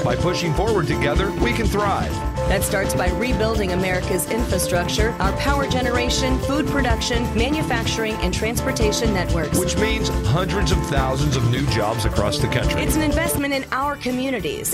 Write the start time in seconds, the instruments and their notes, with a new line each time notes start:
Already playing: clean electric guitar E3, reed electric piano F3 C4 E4 C5
0.08 fingered electric bass C2, snare
0.19 clean electric guitar E3 C4 F4 A4 E5, closed hi-hat, shekere
0.32 clean electric guitar D3
0.43 clean electric guitar C4 F4 A4 E5, reed electric piano G4, closed hi-hat, shekere
0.55 clean electric guitar F3, kick
0.67 fingered electric bass D2, reed electric piano F3 C4 E4 F4, closed hi-hat, shekere
0.78 clean electric guitar D3, high conga
0.89 fingered electric bass D2, clean electric guitar C4 F4 A4 E5, reed electric piano F4, closed hi-hat, high conga, low conga, shekere
1.02 clean electric guitar C3, high conga
1.14 fingered electric bass D3, clean electric guitar F3 C4 F4 A4 E5, reed electric piano F3 C4 E4, kick, closed hi-hat, shekere
1.28 muted fingered electric bass stroke
1.37 fingered electric bass D2, clean electric guitar C3 C4 F4 A4 E5, kick, snare, closed hi-hat, high conga
1.42 shekere
1.52 fingered electric bass A1, snare, closed hi-hat
1.62 fingered electric bass C2, clean electric guitar D3, kick, closed hi-hat, shekere
1.74 clean electric guitar F4 A4 E5, snare
1.86 fingered electric bass F2, clean electric guitar E3, open hi-hat, high conga, low conga, shekere
1.99 fingered electric bass D2, snare
2.10 clean electric guitar E3 F4 A4 E5, muted clean electric guitar stroke, closed hi-hat, shekere
2.22 clean electric guitar D3, kick
2.34 fingered electric bass C2, clean electric guitar C4 F4 A4 E5, reed electric piano C5, closed hi-hat, shekere
2.46 clean electric guitar F3, kick, snare, closed hi-hat, high conga
2.57 snare, high conga, shekere
2.69 clean electric guitar D3, high conga
2.82 fingered electric bass D2, clean electric guitar C4 F4 A4 E5, reed electric piano C5, snare, low conga, shekere
2.94 clean electric guitar C3, snare, low conga
3.06 fingered electric bass D2, clean electric guitar F3 C4 F4 A4 E5, reed electric piano F3 C4 E4, kick, closed hi-hat, shekere
3.20 snare
3.30 fingered electric bass D2, clean electric guitar C3 F4 A4 E5, kick, snare, closed hi-hat, high conga, shekere
3.42 fingered electric bass D2, high conga, low conga
3.54 fingered electric bass D2, clean electric guitar D3, reed electric piano F5, kick, closed hi-hat, shekere
3.67 clean electric guitar F4 A4 E5, snare
3.75 fingered electric bass D3, clean electric guitar E3, reed electric piano C#5, open hi-hat, high conga, low conga, shekere
3.80 reed electric piano D5
3.91 fingered electric bass C2, snare
4.02 clean electric guitar E3 C4 F4 A4 E5, closed hi-hat, shekere
4.14 clean electric guitar D3
4.26 reed electric piano F3 C4 E4, clean electric guitar C4 F4 A4 E5, snare, closed hi-hat, shekere
4.38 clean electric guitar F3, kick, snare
4.50 fingered electric bass D2, reed electric piano C5, snare, closed hi-hat, shekere
4.62 clean electric guitar D3, high conga
4.73 fingered electric bass D2, clean electric guitar C4 F4 A4 E5, closed hi-hat, low conga, shekere
4.85 clean electric guitar C3, high conga
4.90 snare
4.98 fingered electric bass D3, clean electric guitar F3 C4 F4 A4 E5, kick, closed hi-hat, shekere
5.10 muted fingered electric bass stroke
5.21 fingered electric bass D2, clean electric guitar C3 C4 F4 A4 E5, kick, snare, closed hi-hat, high conga, shekere
5.28 reed electric piano C#5
5.33 fingered electric bass A1, reed electric piano D5, closed hi-hat
5.38 snare
5.47 fingered electric bass C2, clean electric guitar D3, reed electric piano A4, kick, snare, closed hi-hat, shekere
5.58 clean electric guitar F4 A4, muted clean electric guitar stroke, snare
5.64 reed electric piano G4
5.70 fingered electric bass F2, clean electric guitar E3, reed electric piano F3 C4 E4, snare, open hi-hat, high conga, low conga, shekere
5.80 fingered electric bass D2, reed electric piano C5, snare
5.92 clean electric guitar E3 C4 F4 A4 E5, reed electric piano C#5, closed hi-hat, shekere
5.96 reed electric piano D5, snare
6.07 clean electric guitar D3, kick
6.12 reed electric piano A4
6.17 fingered electric bass C2, clean electric guitar C4 F4 A4 E5, closed hi-hat, shekere
6.21 snare
6.29 clean electric guitar F3, reed electric piano G4, kick, snare, closed hi-hat
6.42 reed electric piano C5, closed hi-hat, shekere
6.55 clean electric guitar D3, high conga
6.59 reed electric piano C4 A4
6.65 fingered electric bass D2, clean electric guitar C4 F4 A4 E5, closed hi-hat, high conga, low conga, shekere
6.78 clean electric guitar C3, kick, snare, closed hi-hat, high conga
6.88 fingered electric bass D2, clean electric guitar F3 C4 F4 A4 E5, kick, closed hi-hat, shekere
7.13 fingered electric bass D2, clean electric guitar C3 C4 F4 A4 E5, kick, snare, closed hi-hat, high conga, shekere
7.24 fingered electric bass D2, high conga
7.37 fingered electric bass D2, clean electric guitar D3, kick, closed hi-hat, shekere
7.49 clean electric guitar F4 A4 E5, snare
7.60 fingered electric bass D3, clean electric guitar E3, reed electric piano F3 C4 E4, open hi-hat, high conga, low conga, shekere
7.72 fingered electric bass C2, snare
7.85 clean electric guitar E3 C4 F4 A4 E5, snare, closed hi-hat, shekere
7.98 clean electric guitar D3
8.08 clean electric guitar C4 F4 A4 E5, snare, closed hi-hat, shekere
8.22 clean electric guitar F3, kick
8.32 fingered electric bass D2, closed hi-hat, shekere
8.45 clean electric guitar D3, high conga
8.55 fingered electric bass D2, clean electric guitar C4 F4 A4 E5, reed electric piano D5, closed hi-hat, low conga, shekere
8.68 clean electric guitar C3, high conga
8.80 fingered electric bass D3, reed electric piano F3 C4 E4 D5, clean electric guitar F3 C4 F4 A4 E5, kick, closed hi-hat, shekere
8.93 muted fingered electric bass stroke
9.04 fingered electric bass D2, clean electric guitar C3 C4 F4 A4 E5, kick, snare, closed hi-hat, high conga, shekere
9.16 fingered electric bass A1, closed hi-hat
9.29 fingered electric bass C2, clean electric guitar D3, kick, snare, closed hi-hat, shekere
9.41 clean electric guitar F4 E5, snare
9.52 fingered electric bass F2, clean electric guitar E3, reed electric piano C5, open hi-hat, high conga, low conga, shekere
9.64 fingered electric bass D2, snare
9.76 clean electric guitar E3 C4 F4 A4 E5, reed electric piano C4 A4, snare, closed hi-hat, shekere
9.90 clean electric guitar D3, kick
9.99 fingered electric bass C2, clean electric guitar C4 F4 A4 E5, closed hi-hat, shekere
10.14 clean electric guitar F3, kick, snare, closed hi-hat
10.24 closed hi-hat, shekere
10.36 clean electric guitar D3, high conga
10.48 fingered electric bass D2, clean electric guitar C4 F4 A4 E5, closed hi-hat, shekere
10.60 clean electric guitar C3, kick, closed hi-hat, low conga
10.71 fingered electric bass D2, clean electric guitar F3 C4 F4 A4 E5, reed electric piano F3 C4 E4, kick, closed hi-hat, shekere
10.95 fingered electric bass D2, clean electric guitar C3 C4 F4 A4 E5, kick, snare, closed hi-hat, high conga, shekere
11.08 fingered electric bass D2
11.19 fingered electric bass D2, clean electric guitar D3, kick, closed hi-hat, shekere
11.32 clean electric guitar F4 E5, muted clean electric guitar stroke, snare
11.43 fingered electric bass D3, clean electric guitar E3, open hi-hat, high conga, low conga, shekere
11.57 fingered electric bass C2, snare
11.67 clean electric guitar E3 C4 F4 A4 E5, closed hi-hat, shekere
11.80 clean electric guitar D3
11.91 clean electric guitar C4 F4 A4 E5, snare, closed hi-hat, shekere
12.05 clean electric guitar F3, kick
12.13 reed electric piano C#5, closed hi-hat, shekere
12.17 fingered electric bass D2, reed electric piano D5
12.27 clean electric guitar D3, high conga
12.34 reed electric piano A4
12.39 fingered electric bass D2, clean electric guitar C4 F4 A4 E5, closed hi-hat, low conga, shekere
12.50 clean electric guitar C3, reed electric piano D5, high conga
12.63 fingered electric bass D3, clean electric guitar F3 C4 F4 A4 E5, reed electric piano F3 C4 E4 D5, kick, closed hi-hat, shekere
12.76 muted fingered electric bass stroke
12.83 reed electric piano A4, high conga
12.87 fingered electric bass D2, clean electric guitar C3 C4 F4 A4 E5, kick, snare, closed hi-hat, shekere
12.98 fingered electric bass A1, reed electric piano D5, snare, closed hi-hat
13.09 fingered electric bass C2, clean electric guitar D3, reed electric piano C#5, kick, closed hi-hat, shekere
13.14 reed electric piano D5
13.24 clean electric guitar F4 A4 E5, snare
13.30 reed electric piano A4
13.35 fingered electric bass F2, reed electric piano F3, muted clean electric guitar stroke, high conga, low conga